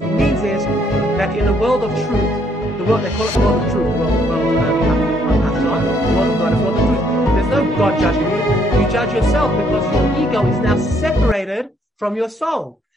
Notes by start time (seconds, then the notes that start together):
Already playing: E3 G#3 C#4 E4 G#4 C#5 D#5 E5
0.19 G#1 C#3 C#4 G#4 D#5 E5, taiko
0.30 F#4 F#5
0.43 G#4 G#5
0.66 G#1 C#4 G#4 E5
0.91 G#1 C#3 C#4 G#4 C#5 E5
1.15 F#4 F#5, taiko low
1.39 G#1 D#3 G#3 B3 G#4 B4 D#5 G#5, taiko, reverse cymbal
1.89 G#1 B3 G#4 D#5
2.13 G#1 G#3 B3 G#4 D#5, taiko
2.62 G#1 B3 G#4 D#5
2.85 G#1 G#3 B3 G#4 D#5
3.11 G#3, taiko low
3.35 G#1 E3 A3 B3 A4 B4, taiko, impact
3.59 G#1 E4 B4 C#5
3.84 G#1 B3 A4 E5
4.08 G#1 A3 A4, taiko
4.33 E4 C#5
4.57 G#1 B3 A4, taiko mid
4.81 G#1 A3 D#4 A4 B4, taiko
5.30 G#1 A3 C#4 A4 E5, taiko
5.55 G#1 E4 B4
5.79 G#1 B3 A4
6.03 G#1 A3 B3 A4, taiko
6.28 A3
6.52 G#1 B3 A4, taiko mid
6.77 G#1 A3 A4 C#5, taiko
7.02 B3
7.26 G#1 B2 D#3 F#3 A#3 B3 D#4 F#4 B4 D#5 A#5, taiko
7.51 G#1 F#4 B4
7.75 G#1 D#4 F#4 D#5
7.99 G#1 B3 B4, taiko
8.24 G#4
8.48 G#1 D#4 F#4, taiko mid
8.72 G#1 B3 F#4 B4, taiko
9.21 G#1 B3 D#4 B4, taiko
9.45 G#1 F#4 B4
9.70 G#1 D#4 F#4 C#5
9.94 G#1 B3 C#4 B4, taiko
10.18 B3 B4
10.42 G#1 D#4 F#4, taiko mid
10.67 G#1 B3 B4 D#5, taiko low-mid
10.91 taiko low
11.15 G#1 B2 D#3 G#3 A#3 G#4 B4 D#5, taiko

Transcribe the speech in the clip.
It means is that in the world of truth, the world, they call it the world of truth, the world, the world, um, after one passes on, the world of God is the world of truth. There's no God judging you. You judge yourself because your ego is now separated from your soul.